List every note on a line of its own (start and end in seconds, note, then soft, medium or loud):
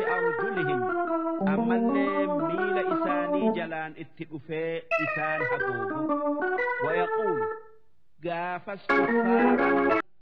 0.07 0.38 A#4 loud
0.39 0.55 G4 medium
0.57 0.88 F#4 medium
0.89 1.05 F4 medium
1.07 1.39 E4 medium
1.41 1.56 G3 medium
1.57 1.89 A#3 medium
1.89 2.05 C#4 medium
2.07 2.38 D4 medium
2.39 2.55 E4 medium
2.58 2.89 F#4 medium
2.91 3.06 E4 medium
3.09 3.39 D4 medium
3.41 3.50 A3 loud
4.91 5.06 E5 loud
5.07 5.39 D#5 medium
5.40 5.56 B4 loud
5.60 5.90 G4 medium
5.90 6.06 D#4 medium
6.09 6.40 D4 medium
6.42 6.56 F#4 medium
6.58 6.89 B4 loud
6.90 7.52 A4 medium
8.89 9.05 C#4 medium
8.89 9.05 F4 medium
8.89 9.05 G#4 medium
8.89 9.05 C#5 medium
9.08 9.39 A#3 medium
9.08 9.39 A#4 medium
9.39 9.55 B3 medium
9.39 9.55 F4 medium
9.39 9.55 G#4 medium
9.39 9.55 B4 medium
9.58 9.89 C#4 medium
9.58 9.89 F4 medium
9.58 9.89 G#4 medium
9.58 9.89 C#5 medium
9.89 10.01 E4 medium
9.89 10.01 A4 medium
9.89 10.01 C#5 medium
9.89 10.01 E5 loud